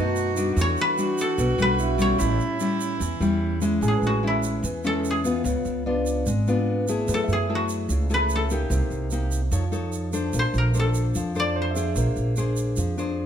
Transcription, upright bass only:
Already playing: F#2
0.56 E2
1.38 B1
1.58 B1
2.19 A1
3.00 E2
3.20 E2
3.81 A1
4.02 A1
4.63 E2
5.44 C#2
5.65 C#2
6.26 G#1
7.08 F#2
7.28 F#2
7.89 C#2
8.70 C2
8.90 C2
9.51 F2
10.33 A#1
10.54 A#1
11.15 F2
11.96 A#1
12.16 A#1
12.77 F2

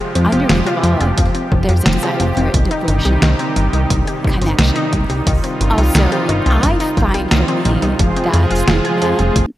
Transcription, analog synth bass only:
0.15 F2
0.32 F1
0.49 F1
0.84 F2
1.01 F1
1.18 F1
1.52 F1
1.69 F2
1.86 F1
2.20 F1
2.37 F1
2.54 C2
2.88 G1
3.05 C2
3.22 C2
3.56 G1
3.73 C2
3.90 C2
4.24 C2
4.41 G1
4.59 C2
4.93 C2
5.10 C2
5.27 C2
5.61 G1
5.78 C2
5.95 C2
6.29 G1
6.46 C2
6.63 G1
6.97 A#1
7.14 C2
7.31 C2
7.65 A#1
7.82 C2
7.99 F1
8.34 F2
8.51 F1
8.68 F1
9.02 F2
9.19 F1
9.36 F1

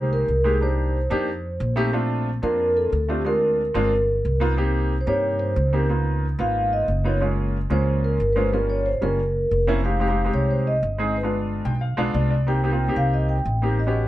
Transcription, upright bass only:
Already playing: C2
0.28 C2
1.11 F2
1.60 A#1
2.43 F2
2.92 D2
3.75 G1
4.25 C2
5.07 G2
5.56 C#2
6.39 G#1
6.88 F#1
7.70 C#2
8.20 G1
9.02 F#1
9.51 F1
10.33 C2
10.83 G1
11.65 B1
11.98 B1
12.14 C2
12.96 C2
13.45 A1

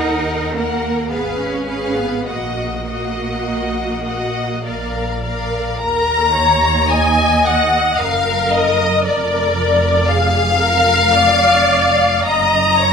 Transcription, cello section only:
Already playing: D#4
0.56 A#3
1.11 B3
1.38 C#4
1.96 B3
2.27 A#3
5.81 D#2
8.01 F#2
9.06 F2
12.27 F#2

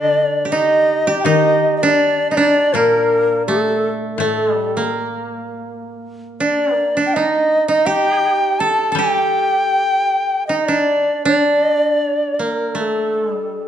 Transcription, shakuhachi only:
Already playing: D5
0.50 D#5
1.20 G5
1.25 D#5
1.77 D#5
1.82 D5
2.31 D#5
2.35 D5
2.74 A#4
3.47 A4
4.16 A#4
4.24 A4
6.41 D5
7.06 G5
7.15 D#5
7.69 D#5
7.86 G5
8.59 A5
8.96 G5
10.47 D#5
10.59 D#5
10.65 D5
11.27 D5
12.34 D5
12.41 A#4
12.79 A4

